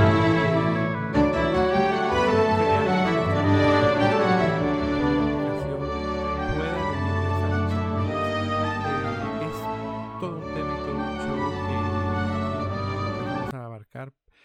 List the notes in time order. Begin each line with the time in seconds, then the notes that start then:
Already playing: A1 A2 E3 A3 C#4 E4 C#5 E5
0.36 C#5
0.55 D5
0.75 C#5
0.94 D3 B4
1.01 A3
1.06 D4 F#4
1.13 D2 D3 F#3 D4 D5
1.33 D2 E3 E4 E5
1.53 D2 F#3 F#4 C#5 F#5
1.71 D2 G3 G4 G5
1.91 F#3 A3 F#4 D5 F#5
2.10 D2 F#2 B3 B4 B5
2.16 A3
2.20 D4
2.25 A4 A5
2.29 F#2 A3 A4 E5 A5
2.49 F#2
2.66 F#2 G3
2.86 F#2 F#3 F#4 F#5
3.03 E3 A3 E4 D5 E5
3.24 F#2 G2
3.29 A#3 D4 D5
3.34 D3 D4 D#4 D5
3.38 G4
3.42 G2 D3 G3 D4 D5 D#5
3.62 G2 A2
3.67 A3
3.71 D4
3.76 F#4
3.80 A1 F#3 D5
3.99 A1 A2 G3 G4 G5
4.05 A3 A4 A5
4.10 A3 G4 A4 A5
4.18 F#3 G3 F#4 C#5 F#5
4.37 A1 D3 E3 E4 E5
4.45 A3
4.50 D4
4.54 F#4 D5
4.58 D2 D3 F#3 D4 D5
4.80 D2
4.99 D2 B3
5.20 D2 A3
5.39 G3
5.60 D2 D3 F#3
5.66 A3
5.71 D4
5.75 F#4
5.79 D2 D3 F#3 D4 F#4 A4 D5 D6
6.38 G5
6.56 F#3 D4 F#4 A4 D5 F#5 D6
6.75 F#2 G3 B5
6.81 A3
6.86 D4
6.90 A3 D4 A4 A5
6.95 F#1 F#2 A3 F#4 A4 D5 A5 D6
7.51 F#5
7.69 E4 E5
7.90 G2
7.94 A#3
7.98 D#4 D5
8.03 G4 D#5
8.07 G1 G2 A#3 D#4 D#5 D#6
8.64 A5
8.83 A#3 D#4 G4 D#5 G5 D#6
9.03 A2 F5
9.08 A3
9.13 C#4
9.17 E4 C#6
9.22 A1 A2 A3 C#4 E4 A4 E5
9.60 A5
9.80 B5
10.01 C#6
10.20 D3 D6
10.27 A3
10.31 D4
10.36 F#4 D5 D6
10.40 D2 F#3 A3 D4 F#4 A4 D5
10.98 G5
11.16 F#3 A3 D4 F#4 A4 F#5 D6
11.35 F#2 B5
11.41 A3
11.46 D4
11.50 A4
11.54 F#1 F#2 F#3 A3 D4 F#4 A4 A5 D6
12.12 F#5
12.30 E5
12.51 G2
12.56 A#3 D5
12.60 D#4
12.65 G4 D5
12.69 G1 G2 G3 A#3 D#4 A#4 D#6
12.89 A2 D#4
12.93 A3
12.98 D4
13.03 F#4
13.07 A1 A2 F#3 D4 F#4 A4 D6
13.26 A2 G5
13.33 A3 A5
13.37 C#4
13.42 A1 G4 F#5
13.46 A2 G3 A3 C#4 A4 C#6